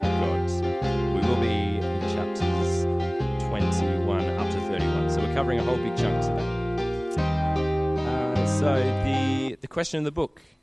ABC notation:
X:1
M:6/8
L:1/16
Q:3/8=50
K:Fdor
V:1 name="Twelve-string acoustic guitar"
[F,A,CFG] [CFG]2 [CFG] [A,CFG]2 [F,A,CFG] [CFG]2 [CFG] [A,CFG]2 | [F,A,CFG] [CFG]2 [CFG] [A,CFG]2 [F,A,CFG] [CFG]2 [CFG] [A,CFG]2 | [E,F,B,FG]2 [B,FG]2 [F,B,FG]2 [E,F,B,FG]2 [F,B,FG]2 [B,FG]2 | [E,G,CEG]2 [CEG]2 [G,CEG]2 [E,G,CEG]2 [G,CEG]2 [CEG]2 |]
V:2 name="Fingered electric bass" clef=bass
F,,4 C,,2 F,,6 | F,,4 C,,2 F,,6 | E,,6 B,,,6 | E,,6 G,,6 |]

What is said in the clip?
God. We will be in chapters 21 up to 31. So we're covering a whole big chunk today. Uh, so, the, the question in the book